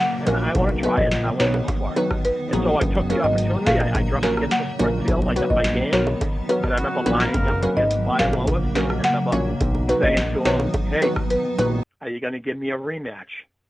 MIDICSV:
0, 0, Header, 1, 8, 480
1, 0, Start_track
1, 0, Tempo, 566038
1, 466, Time_signature, 4, 2, 24, 8
1, 10036, End_track
2, 0, Start_track
2, 0, Title_t, "Marimba"
2, 0, Program_c, 0, 12
2, 0, Note_on_c, 0, 78, 92
2, 325, Note_off_c, 0, 78, 0
2, 827, Note_on_c, 0, 75, 76
2, 933, Note_off_c, 0, 75, 0
2, 1186, Note_on_c, 0, 73, 83
2, 1293, Note_off_c, 0, 73, 0
2, 1908, Note_on_c, 0, 71, 84
2, 2246, Note_off_c, 0, 71, 0
2, 2748, Note_on_c, 0, 75, 80
2, 2854, Note_off_c, 0, 75, 0
2, 3108, Note_on_c, 0, 77, 91
2, 3214, Note_off_c, 0, 77, 0
2, 3829, Note_on_c, 0, 78, 74
2, 4166, Note_off_c, 0, 78, 0
2, 4666, Note_on_c, 0, 75, 78
2, 4773, Note_off_c, 0, 75, 0
2, 5028, Note_on_c, 0, 73, 77
2, 5134, Note_off_c, 0, 73, 0
2, 5506, Note_on_c, 0, 71, 83
2, 5613, Note_off_c, 0, 71, 0
2, 6587, Note_on_c, 0, 75, 89
2, 6694, Note_off_c, 0, 75, 0
2, 6947, Note_on_c, 0, 77, 83
2, 7054, Note_off_c, 0, 77, 0
2, 7668, Note_on_c, 0, 78, 95
2, 8005, Note_off_c, 0, 78, 0
2, 8505, Note_on_c, 0, 75, 75
2, 8613, Note_off_c, 0, 75, 0
2, 8865, Note_on_c, 0, 73, 88
2, 8973, Note_off_c, 0, 73, 0
2, 9587, Note_on_c, 0, 71, 83
2, 9925, Note_off_c, 0, 71, 0
2, 10036, End_track
3, 0, Start_track
3, 0, Title_t, "Synth pluck"
3, 0, Program_c, 1, 84
3, 225, Note_on_c, 1, 54, 79
3, 226, Note_on_c, 1, 58, 73
3, 228, Note_on_c, 1, 61, 75
3, 229, Note_on_c, 1, 66, 70
3, 231, Note_on_c, 1, 70, 86
3, 322, Note_off_c, 1, 54, 0
3, 322, Note_off_c, 1, 58, 0
3, 323, Note_off_c, 1, 61, 0
3, 324, Note_off_c, 1, 66, 0
3, 325, Note_off_c, 1, 70, 0
3, 705, Note_on_c, 1, 54, 81
3, 706, Note_on_c, 1, 59, 75
3, 708, Note_on_c, 1, 63, 74
3, 709, Note_on_c, 1, 66, 73
3, 710, Note_on_c, 1, 71, 88
3, 801, Note_off_c, 1, 54, 0
3, 802, Note_off_c, 1, 59, 0
3, 803, Note_off_c, 1, 63, 0
3, 804, Note_off_c, 1, 66, 0
3, 804, Note_off_c, 1, 71, 0
3, 1183, Note_on_c, 1, 54, 80
3, 1186, Note_on_c, 1, 59, 72
3, 1186, Note_on_c, 1, 63, 74
3, 1188, Note_on_c, 1, 66, 74
3, 1189, Note_on_c, 1, 71, 88
3, 1281, Note_off_c, 1, 54, 0
3, 1282, Note_off_c, 1, 59, 0
3, 1282, Note_off_c, 1, 63, 0
3, 1283, Note_off_c, 1, 66, 0
3, 1284, Note_off_c, 1, 71, 0
3, 1664, Note_on_c, 1, 54, 90
3, 1666, Note_on_c, 1, 59, 81
3, 1667, Note_on_c, 1, 63, 85
3, 1669, Note_on_c, 1, 66, 84
3, 1670, Note_on_c, 1, 71, 103
3, 1761, Note_off_c, 1, 54, 0
3, 1762, Note_off_c, 1, 59, 0
3, 1763, Note_off_c, 1, 63, 0
3, 1763, Note_off_c, 1, 66, 0
3, 1764, Note_off_c, 1, 71, 0
3, 2145, Note_on_c, 1, 54, 84
3, 2147, Note_on_c, 1, 59, 73
3, 2148, Note_on_c, 1, 63, 75
3, 2150, Note_on_c, 1, 66, 72
3, 2151, Note_on_c, 1, 68, 88
3, 2241, Note_off_c, 1, 54, 0
3, 2242, Note_off_c, 1, 59, 0
3, 2243, Note_off_c, 1, 63, 0
3, 2244, Note_off_c, 1, 66, 0
3, 2244, Note_off_c, 1, 68, 0
3, 2626, Note_on_c, 1, 54, 83
3, 2628, Note_on_c, 1, 58, 71
3, 2629, Note_on_c, 1, 61, 76
3, 2631, Note_on_c, 1, 66, 74
3, 2632, Note_on_c, 1, 70, 88
3, 2722, Note_off_c, 1, 54, 0
3, 2723, Note_off_c, 1, 58, 0
3, 2724, Note_off_c, 1, 61, 0
3, 2725, Note_off_c, 1, 66, 0
3, 2725, Note_off_c, 1, 70, 0
3, 3106, Note_on_c, 1, 54, 77
3, 3107, Note_on_c, 1, 58, 72
3, 3108, Note_on_c, 1, 61, 74
3, 3110, Note_on_c, 1, 66, 75
3, 3112, Note_on_c, 1, 70, 90
3, 3202, Note_off_c, 1, 54, 0
3, 3203, Note_off_c, 1, 58, 0
3, 3203, Note_off_c, 1, 61, 0
3, 3204, Note_off_c, 1, 66, 0
3, 3205, Note_off_c, 1, 70, 0
3, 3585, Note_on_c, 1, 54, 92
3, 3586, Note_on_c, 1, 58, 85
3, 3587, Note_on_c, 1, 61, 86
3, 3588, Note_on_c, 1, 66, 86
3, 3590, Note_on_c, 1, 70, 106
3, 3681, Note_off_c, 1, 54, 0
3, 3682, Note_off_c, 1, 58, 0
3, 3683, Note_off_c, 1, 61, 0
3, 3683, Note_off_c, 1, 66, 0
3, 3684, Note_off_c, 1, 70, 0
3, 4064, Note_on_c, 1, 54, 84
3, 4065, Note_on_c, 1, 58, 75
3, 4067, Note_on_c, 1, 61, 74
3, 4068, Note_on_c, 1, 66, 76
3, 4070, Note_on_c, 1, 70, 87
3, 4161, Note_off_c, 1, 54, 0
3, 4162, Note_off_c, 1, 58, 0
3, 4162, Note_off_c, 1, 61, 0
3, 4163, Note_off_c, 1, 66, 0
3, 4164, Note_off_c, 1, 70, 0
3, 4544, Note_on_c, 1, 54, 83
3, 4545, Note_on_c, 1, 59, 74
3, 4547, Note_on_c, 1, 63, 72
3, 4548, Note_on_c, 1, 66, 74
3, 4549, Note_on_c, 1, 71, 87
3, 4641, Note_off_c, 1, 54, 0
3, 4641, Note_off_c, 1, 59, 0
3, 4642, Note_off_c, 1, 63, 0
3, 4643, Note_off_c, 1, 66, 0
3, 4644, Note_off_c, 1, 71, 0
3, 5025, Note_on_c, 1, 54, 81
3, 5026, Note_on_c, 1, 59, 76
3, 5028, Note_on_c, 1, 63, 75
3, 5030, Note_on_c, 1, 66, 78
3, 5031, Note_on_c, 1, 70, 90
3, 5122, Note_off_c, 1, 54, 0
3, 5122, Note_off_c, 1, 59, 0
3, 5123, Note_off_c, 1, 63, 0
3, 5124, Note_off_c, 1, 66, 0
3, 5124, Note_off_c, 1, 70, 0
3, 5504, Note_on_c, 1, 54, 80
3, 5506, Note_on_c, 1, 59, 72
3, 5507, Note_on_c, 1, 63, 72
3, 5509, Note_on_c, 1, 66, 71
3, 5510, Note_on_c, 1, 70, 86
3, 5601, Note_off_c, 1, 54, 0
3, 5602, Note_off_c, 1, 59, 0
3, 5602, Note_off_c, 1, 63, 0
3, 5603, Note_off_c, 1, 66, 0
3, 5604, Note_off_c, 1, 70, 0
3, 5986, Note_on_c, 1, 54, 94
3, 5987, Note_on_c, 1, 59, 88
3, 5989, Note_on_c, 1, 63, 86
3, 5990, Note_on_c, 1, 66, 85
3, 5991, Note_on_c, 1, 71, 105
3, 6082, Note_off_c, 1, 54, 0
3, 6083, Note_off_c, 1, 59, 0
3, 6084, Note_off_c, 1, 63, 0
3, 6084, Note_off_c, 1, 66, 0
3, 6085, Note_off_c, 1, 71, 0
3, 6465, Note_on_c, 1, 54, 81
3, 6467, Note_on_c, 1, 58, 73
3, 6468, Note_on_c, 1, 61, 71
3, 6470, Note_on_c, 1, 66, 73
3, 6471, Note_on_c, 1, 70, 87
3, 6562, Note_off_c, 1, 54, 0
3, 6562, Note_off_c, 1, 58, 0
3, 6563, Note_off_c, 1, 61, 0
3, 6564, Note_off_c, 1, 66, 0
3, 6565, Note_off_c, 1, 70, 0
3, 6944, Note_on_c, 1, 54, 82
3, 6945, Note_on_c, 1, 58, 73
3, 6947, Note_on_c, 1, 61, 76
3, 6948, Note_on_c, 1, 66, 73
3, 6950, Note_on_c, 1, 70, 87
3, 7041, Note_off_c, 1, 54, 0
3, 7042, Note_off_c, 1, 58, 0
3, 7042, Note_off_c, 1, 61, 0
3, 7043, Note_off_c, 1, 66, 0
3, 7044, Note_off_c, 1, 70, 0
3, 7425, Note_on_c, 1, 54, 90
3, 7426, Note_on_c, 1, 58, 80
3, 7427, Note_on_c, 1, 61, 83
3, 7429, Note_on_c, 1, 66, 85
3, 7431, Note_on_c, 1, 70, 102
3, 7521, Note_off_c, 1, 54, 0
3, 7522, Note_off_c, 1, 58, 0
3, 7523, Note_off_c, 1, 61, 0
3, 7523, Note_off_c, 1, 66, 0
3, 7524, Note_off_c, 1, 70, 0
3, 7904, Note_on_c, 1, 54, 81
3, 7905, Note_on_c, 1, 58, 73
3, 7907, Note_on_c, 1, 61, 76
3, 7908, Note_on_c, 1, 66, 75
3, 7910, Note_on_c, 1, 73, 91
3, 8001, Note_off_c, 1, 54, 0
3, 8002, Note_off_c, 1, 58, 0
3, 8003, Note_off_c, 1, 61, 0
3, 8003, Note_off_c, 1, 66, 0
3, 8004, Note_off_c, 1, 73, 0
3, 8383, Note_on_c, 1, 54, 79
3, 8385, Note_on_c, 1, 59, 73
3, 8387, Note_on_c, 1, 63, 73
3, 8388, Note_on_c, 1, 66, 74
3, 8389, Note_on_c, 1, 71, 88
3, 8480, Note_off_c, 1, 54, 0
3, 8482, Note_off_c, 1, 59, 0
3, 8482, Note_off_c, 1, 63, 0
3, 8483, Note_off_c, 1, 66, 0
3, 8484, Note_off_c, 1, 71, 0
3, 8864, Note_on_c, 1, 54, 80
3, 8866, Note_on_c, 1, 59, 72
3, 8867, Note_on_c, 1, 63, 72
3, 8868, Note_on_c, 1, 66, 73
3, 8870, Note_on_c, 1, 71, 91
3, 8961, Note_off_c, 1, 54, 0
3, 8962, Note_off_c, 1, 59, 0
3, 8963, Note_off_c, 1, 63, 0
3, 8963, Note_off_c, 1, 66, 0
3, 8964, Note_off_c, 1, 71, 0
3, 9344, Note_on_c, 1, 54, 92
3, 9345, Note_on_c, 1, 59, 85
3, 9347, Note_on_c, 1, 63, 85
3, 9348, Note_on_c, 1, 66, 86
3, 9349, Note_on_c, 1, 71, 103
3, 9441, Note_off_c, 1, 54, 0
3, 9442, Note_off_c, 1, 59, 0
3, 9442, Note_off_c, 1, 63, 0
3, 9443, Note_off_c, 1, 66, 0
3, 9444, Note_off_c, 1, 71, 0
3, 9824, Note_on_c, 1, 54, 80
3, 9824, Note_on_c, 1, 59, 76
3, 9826, Note_on_c, 1, 63, 72
3, 9827, Note_on_c, 1, 66, 74
3, 9829, Note_on_c, 1, 71, 86
3, 9921, Note_off_c, 1, 54, 0
3, 9921, Note_off_c, 1, 59, 0
3, 9922, Note_off_c, 1, 63, 0
3, 9923, Note_off_c, 1, 66, 0
3, 9923, Note_off_c, 1, 71, 0
3, 10036, End_track
4, 0, Start_track
4, 0, Title_t, "Horn section"
4, 0, Program_c, 2, 61
4, 5746, Note_on_c, 2, 54, 79
4, 5746, Note_on_c, 2, 66, 86
4, 6081, Note_off_c, 2, 54, 0
4, 6081, Note_off_c, 2, 66, 0
4, 6104, Note_on_c, 2, 58, 97
4, 6104, Note_on_c, 2, 70, 105
4, 6465, Note_off_c, 2, 58, 0
4, 6465, Note_off_c, 2, 70, 0
4, 10036, End_track
5, 0, Start_track
5, 0, Title_t, "Ambient pad"
5, 0, Program_c, 3, 92
5, 0, Note_on_c, 3, 49, 87
5, 0, Note_on_c, 3, 54, 80
5, 0, Note_on_c, 3, 58, 99
5, 447, Note_off_c, 3, 49, 0
5, 447, Note_off_c, 3, 58, 0
5, 467, Note_on_c, 3, 51, 85
5, 467, Note_on_c, 3, 59, 92
5, 2367, Note_off_c, 3, 51, 0
5, 2367, Note_off_c, 3, 59, 0
5, 2386, Note_on_c, 3, 49, 85
5, 2386, Note_on_c, 3, 58, 93
5, 4287, Note_off_c, 3, 49, 0
5, 4287, Note_off_c, 3, 58, 0
5, 4308, Note_on_c, 3, 51, 85
5, 4308, Note_on_c, 3, 59, 98
5, 6192, Note_off_c, 3, 54, 0
5, 6208, Note_off_c, 3, 51, 0
5, 6208, Note_off_c, 3, 59, 0
5, 6227, Note_on_c, 3, 54, 80
5, 6228, Note_on_c, 3, 49, 85
5, 6228, Note_on_c, 3, 58, 94
5, 8127, Note_off_c, 3, 54, 0
5, 8128, Note_off_c, 3, 49, 0
5, 8128, Note_off_c, 3, 58, 0
5, 8147, Note_on_c, 3, 51, 85
5, 8147, Note_on_c, 3, 54, 82
5, 8147, Note_on_c, 3, 59, 96
5, 10036, Note_off_c, 3, 51, 0
5, 10036, Note_off_c, 3, 54, 0
5, 10036, Note_off_c, 3, 59, 0
5, 10036, End_track
6, 0, Start_track
6, 0, Title_t, "Analog synth bass"
6, 0, Program_c, 4, 38
6, 228, Note_on_c, 4, 34, 95
6, 413, Note_off_c, 4, 34, 0
6, 468, Note_on_c, 4, 35, 113
6, 747, Note_off_c, 4, 35, 0
6, 827, Note_on_c, 4, 34, 95
6, 1106, Note_off_c, 4, 34, 0
6, 1188, Note_on_c, 4, 35, 94
6, 1374, Note_off_c, 4, 35, 0
6, 2148, Note_on_c, 4, 34, 90
6, 2333, Note_off_c, 4, 34, 0
6, 2387, Note_on_c, 4, 30, 107
6, 2666, Note_off_c, 4, 30, 0
6, 2748, Note_on_c, 4, 32, 93
6, 3027, Note_off_c, 4, 32, 0
6, 3107, Note_on_c, 4, 34, 86
6, 3793, Note_off_c, 4, 34, 0
6, 4066, Note_on_c, 4, 34, 101
6, 4252, Note_off_c, 4, 34, 0
6, 4307, Note_on_c, 4, 35, 115
6, 4586, Note_off_c, 4, 35, 0
6, 4667, Note_on_c, 4, 34, 98
6, 4946, Note_off_c, 4, 34, 0
6, 5027, Note_on_c, 4, 35, 95
6, 5213, Note_off_c, 4, 35, 0
6, 5988, Note_on_c, 4, 34, 93
6, 6173, Note_off_c, 4, 34, 0
6, 6227, Note_on_c, 4, 30, 106
6, 6506, Note_off_c, 4, 30, 0
6, 6587, Note_on_c, 4, 32, 93
6, 6866, Note_off_c, 4, 32, 0
6, 6946, Note_on_c, 4, 34, 90
6, 7632, Note_off_c, 4, 34, 0
6, 7905, Note_on_c, 4, 34, 95
6, 8092, Note_off_c, 4, 34, 0
6, 8147, Note_on_c, 4, 35, 114
6, 8426, Note_off_c, 4, 35, 0
6, 8506, Note_on_c, 4, 34, 93
6, 8785, Note_off_c, 4, 34, 0
6, 8865, Note_on_c, 4, 35, 97
6, 9051, Note_off_c, 4, 35, 0
6, 9826, Note_on_c, 4, 34, 93
6, 10012, Note_off_c, 4, 34, 0
6, 10036, End_track
7, 0, Start_track
7, 0, Title_t, "Downlifter"
7, 0, Program_c, 5, 103
7, 0, Note_on_c, 5, 60, 82
7, 2386, Note_off_c, 5, 60, 0
7, 10036, End_track
8, 0, Start_track
8, 0, Title_t, "Drums"
8, 225, Note_on_c, 9, 61, 79
8, 227, Note_on_c, 9, 42, 58
8, 310, Note_off_c, 9, 61, 0
8, 311, Note_off_c, 9, 42, 0
8, 466, Note_on_c, 9, 42, 72
8, 467, Note_on_c, 9, 36, 121
8, 467, Note_on_c, 9, 60, 70
8, 551, Note_off_c, 9, 42, 0
8, 552, Note_off_c, 9, 36, 0
8, 552, Note_off_c, 9, 60, 0
8, 586, Note_on_c, 9, 60, 51
8, 671, Note_off_c, 9, 60, 0
8, 707, Note_on_c, 9, 42, 54
8, 792, Note_off_c, 9, 42, 0
8, 826, Note_on_c, 9, 36, 90
8, 911, Note_off_c, 9, 36, 0
8, 946, Note_on_c, 9, 42, 75
8, 947, Note_on_c, 9, 38, 108
8, 1031, Note_off_c, 9, 42, 0
8, 1032, Note_off_c, 9, 38, 0
8, 1187, Note_on_c, 9, 38, 120
8, 1187, Note_on_c, 9, 42, 61
8, 1272, Note_off_c, 9, 38, 0
8, 1272, Note_off_c, 9, 42, 0
8, 1306, Note_on_c, 9, 60, 74
8, 1390, Note_off_c, 9, 60, 0
8, 1426, Note_on_c, 9, 36, 98
8, 1428, Note_on_c, 9, 42, 74
8, 1428, Note_on_c, 9, 60, 82
8, 1511, Note_off_c, 9, 36, 0
8, 1513, Note_off_c, 9, 42, 0
8, 1513, Note_off_c, 9, 60, 0
8, 1666, Note_on_c, 9, 42, 55
8, 1666, Note_on_c, 9, 60, 72
8, 1751, Note_off_c, 9, 42, 0
8, 1751, Note_off_c, 9, 60, 0
8, 1786, Note_on_c, 9, 36, 91
8, 1787, Note_on_c, 9, 37, 97
8, 1871, Note_off_c, 9, 36, 0
8, 1872, Note_off_c, 9, 37, 0
8, 1905, Note_on_c, 9, 42, 71
8, 1990, Note_off_c, 9, 42, 0
8, 2145, Note_on_c, 9, 61, 73
8, 2148, Note_on_c, 9, 42, 55
8, 2230, Note_off_c, 9, 61, 0
8, 2232, Note_off_c, 9, 42, 0
8, 2386, Note_on_c, 9, 60, 74
8, 2387, Note_on_c, 9, 36, 118
8, 2387, Note_on_c, 9, 42, 71
8, 2470, Note_off_c, 9, 60, 0
8, 2471, Note_off_c, 9, 42, 0
8, 2472, Note_off_c, 9, 36, 0
8, 2504, Note_on_c, 9, 60, 51
8, 2589, Note_off_c, 9, 60, 0
8, 2629, Note_on_c, 9, 42, 54
8, 2714, Note_off_c, 9, 42, 0
8, 2866, Note_on_c, 9, 42, 72
8, 2951, Note_off_c, 9, 42, 0
8, 3107, Note_on_c, 9, 36, 99
8, 3108, Note_on_c, 9, 38, 122
8, 3108, Note_on_c, 9, 42, 60
8, 3191, Note_off_c, 9, 36, 0
8, 3192, Note_off_c, 9, 38, 0
8, 3192, Note_off_c, 9, 42, 0
8, 3224, Note_on_c, 9, 60, 71
8, 3309, Note_off_c, 9, 60, 0
8, 3346, Note_on_c, 9, 36, 97
8, 3346, Note_on_c, 9, 60, 79
8, 3347, Note_on_c, 9, 42, 74
8, 3431, Note_off_c, 9, 36, 0
8, 3431, Note_off_c, 9, 60, 0
8, 3432, Note_off_c, 9, 42, 0
8, 3584, Note_on_c, 9, 60, 71
8, 3585, Note_on_c, 9, 38, 73
8, 3586, Note_on_c, 9, 42, 55
8, 3669, Note_off_c, 9, 60, 0
8, 3670, Note_off_c, 9, 38, 0
8, 3671, Note_off_c, 9, 42, 0
8, 3708, Note_on_c, 9, 37, 94
8, 3793, Note_off_c, 9, 37, 0
8, 3825, Note_on_c, 9, 42, 72
8, 3826, Note_on_c, 9, 38, 120
8, 3910, Note_off_c, 9, 42, 0
8, 3911, Note_off_c, 9, 38, 0
8, 4065, Note_on_c, 9, 61, 77
8, 4068, Note_on_c, 9, 42, 59
8, 4149, Note_off_c, 9, 61, 0
8, 4152, Note_off_c, 9, 42, 0
8, 4306, Note_on_c, 9, 42, 70
8, 4307, Note_on_c, 9, 36, 121
8, 4307, Note_on_c, 9, 60, 71
8, 4391, Note_off_c, 9, 42, 0
8, 4392, Note_off_c, 9, 36, 0
8, 4392, Note_off_c, 9, 60, 0
8, 4426, Note_on_c, 9, 60, 50
8, 4511, Note_off_c, 9, 60, 0
8, 4547, Note_on_c, 9, 42, 52
8, 4632, Note_off_c, 9, 42, 0
8, 4666, Note_on_c, 9, 36, 92
8, 4751, Note_off_c, 9, 36, 0
8, 4786, Note_on_c, 9, 38, 117
8, 4786, Note_on_c, 9, 42, 75
8, 4870, Note_off_c, 9, 42, 0
8, 4871, Note_off_c, 9, 38, 0
8, 5027, Note_on_c, 9, 38, 124
8, 5027, Note_on_c, 9, 42, 59
8, 5112, Note_off_c, 9, 38, 0
8, 5112, Note_off_c, 9, 42, 0
8, 5145, Note_on_c, 9, 60, 74
8, 5230, Note_off_c, 9, 60, 0
8, 5266, Note_on_c, 9, 36, 98
8, 5267, Note_on_c, 9, 42, 74
8, 5269, Note_on_c, 9, 60, 81
8, 5351, Note_off_c, 9, 36, 0
8, 5352, Note_off_c, 9, 42, 0
8, 5353, Note_off_c, 9, 60, 0
8, 5505, Note_on_c, 9, 42, 57
8, 5505, Note_on_c, 9, 60, 69
8, 5590, Note_off_c, 9, 42, 0
8, 5590, Note_off_c, 9, 60, 0
8, 5627, Note_on_c, 9, 36, 93
8, 5627, Note_on_c, 9, 37, 90
8, 5711, Note_off_c, 9, 36, 0
8, 5712, Note_off_c, 9, 37, 0
8, 5745, Note_on_c, 9, 42, 73
8, 5830, Note_off_c, 9, 42, 0
8, 5986, Note_on_c, 9, 61, 73
8, 5987, Note_on_c, 9, 42, 57
8, 6071, Note_off_c, 9, 42, 0
8, 6071, Note_off_c, 9, 61, 0
8, 6106, Note_on_c, 9, 38, 76
8, 6191, Note_off_c, 9, 38, 0
8, 6225, Note_on_c, 9, 60, 72
8, 6226, Note_on_c, 9, 42, 73
8, 6227, Note_on_c, 9, 36, 126
8, 6310, Note_off_c, 9, 60, 0
8, 6311, Note_off_c, 9, 42, 0
8, 6312, Note_off_c, 9, 36, 0
8, 6346, Note_on_c, 9, 60, 50
8, 6430, Note_off_c, 9, 60, 0
8, 6467, Note_on_c, 9, 42, 55
8, 6552, Note_off_c, 9, 42, 0
8, 6705, Note_on_c, 9, 42, 77
8, 6790, Note_off_c, 9, 42, 0
8, 6946, Note_on_c, 9, 36, 93
8, 6946, Note_on_c, 9, 38, 122
8, 6946, Note_on_c, 9, 42, 59
8, 7031, Note_off_c, 9, 36, 0
8, 7031, Note_off_c, 9, 38, 0
8, 7031, Note_off_c, 9, 42, 0
8, 7065, Note_on_c, 9, 60, 74
8, 7149, Note_off_c, 9, 60, 0
8, 7185, Note_on_c, 9, 36, 95
8, 7186, Note_on_c, 9, 42, 76
8, 7188, Note_on_c, 9, 60, 78
8, 7270, Note_off_c, 9, 36, 0
8, 7270, Note_off_c, 9, 42, 0
8, 7273, Note_off_c, 9, 60, 0
8, 7423, Note_on_c, 9, 38, 72
8, 7424, Note_on_c, 9, 42, 56
8, 7426, Note_on_c, 9, 60, 71
8, 7508, Note_off_c, 9, 38, 0
8, 7509, Note_off_c, 9, 42, 0
8, 7511, Note_off_c, 9, 60, 0
8, 7547, Note_on_c, 9, 37, 89
8, 7632, Note_off_c, 9, 37, 0
8, 7664, Note_on_c, 9, 42, 72
8, 7665, Note_on_c, 9, 38, 120
8, 7748, Note_off_c, 9, 42, 0
8, 7750, Note_off_c, 9, 38, 0
8, 7904, Note_on_c, 9, 61, 75
8, 7906, Note_on_c, 9, 42, 55
8, 7989, Note_off_c, 9, 61, 0
8, 7991, Note_off_c, 9, 42, 0
8, 8146, Note_on_c, 9, 36, 118
8, 8146, Note_on_c, 9, 42, 70
8, 8147, Note_on_c, 9, 60, 72
8, 8231, Note_off_c, 9, 36, 0
8, 8231, Note_off_c, 9, 42, 0
8, 8232, Note_off_c, 9, 60, 0
8, 8266, Note_on_c, 9, 60, 52
8, 8350, Note_off_c, 9, 60, 0
8, 8387, Note_on_c, 9, 42, 54
8, 8472, Note_off_c, 9, 42, 0
8, 8505, Note_on_c, 9, 36, 89
8, 8590, Note_off_c, 9, 36, 0
8, 8624, Note_on_c, 9, 42, 78
8, 8625, Note_on_c, 9, 38, 109
8, 8709, Note_off_c, 9, 42, 0
8, 8710, Note_off_c, 9, 38, 0
8, 8865, Note_on_c, 9, 38, 122
8, 8865, Note_on_c, 9, 42, 59
8, 8950, Note_off_c, 9, 38, 0
8, 8950, Note_off_c, 9, 42, 0
8, 8985, Note_on_c, 9, 60, 72
8, 9070, Note_off_c, 9, 60, 0
8, 9105, Note_on_c, 9, 36, 101
8, 9105, Note_on_c, 9, 42, 74
8, 9108, Note_on_c, 9, 60, 80
8, 9190, Note_off_c, 9, 36, 0
8, 9190, Note_off_c, 9, 42, 0
8, 9193, Note_off_c, 9, 60, 0
8, 9344, Note_on_c, 9, 42, 59
8, 9345, Note_on_c, 9, 60, 70
8, 9429, Note_off_c, 9, 42, 0
8, 9430, Note_off_c, 9, 60, 0
8, 9465, Note_on_c, 9, 36, 91
8, 9465, Note_on_c, 9, 37, 97
8, 9550, Note_off_c, 9, 36, 0
8, 9550, Note_off_c, 9, 37, 0
8, 9584, Note_on_c, 9, 42, 73
8, 9669, Note_off_c, 9, 42, 0
8, 9824, Note_on_c, 9, 61, 77
8, 9827, Note_on_c, 9, 42, 56
8, 9908, Note_off_c, 9, 61, 0
8, 9912, Note_off_c, 9, 42, 0
8, 10036, End_track
0, 0, End_of_file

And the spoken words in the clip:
and I want to try it. I want to go for it. And so I took the opportunity. I, I dressed again for Springfield. I got my game, and I remember lining up against Bialowas, and I remember saying to him, "Hey, are you going to give me a rematch?"